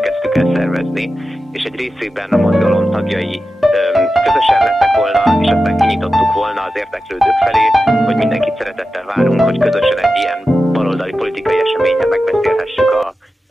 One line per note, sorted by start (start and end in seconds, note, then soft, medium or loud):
0.00 0.22 D5 medium
0.24 0.55 C5 medium
0.35 2.28 D3 soft
0.35 2.28 F3 soft
0.35 2.28 C4 medium
2.32 3.26 G2 medium
2.32 3.26 F3 medium
2.32 3.27 A#3 medium
2.32 2.53 D5 medium
2.52 2.65 C#5 medium
2.65 3.66 C5 medium
3.63 3.93 D5 loud
3.95 4.16 E5 loud
4.16 4.28 F5 loud
4.28 4.49 A5 loud
4.49 4.60 G5 medium
4.61 4.82 F5 loud
4.81 4.94 G5 loud
4.94 5.13 E5 loud
5.14 5.25 F5 loud
5.26 6.20 F2 medium
5.26 6.20 D#3 medium
5.26 6.20 A3 medium
5.26 5.32 A5 loud
5.48 5.80 F5 medium
5.81 5.88 G5 medium
6.13 6.73 A5 medium
7.21 7.42 G5 medium
7.42 7.47 F5 medium
7.54 7.75 A5 loud
7.74 7.79 G5 loud
7.86 8.33 A#2 medium
7.86 8.33 D3 soft
7.86 8.33 A3 medium
7.86 8.17 F5 loud
8.20 8.41 E5 medium
8.40 8.47 D5 medium
9.16 9.63 C3 medium
9.16 9.63 F3 soft
9.16 9.64 A#3 medium
9.16 9.24 C5 medium
9.39 9.44 E5 loud
9.61 9.83 D5 medium
9.82 9.87 C5 medium
10.04 10.34 F5 loud
10.47 10.94 D3 medium
10.47 10.94 F3 soft
10.47 10.94 C4 medium
11.13 11.43 G4 medium
11.46 11.79 A4 medium
11.80 12.00 C5 medium
12.00 12.33 A#4 medium
12.33 12.38 G#4 medium
12.46 12.53 A4 medium
12.78 13.03 C5 loud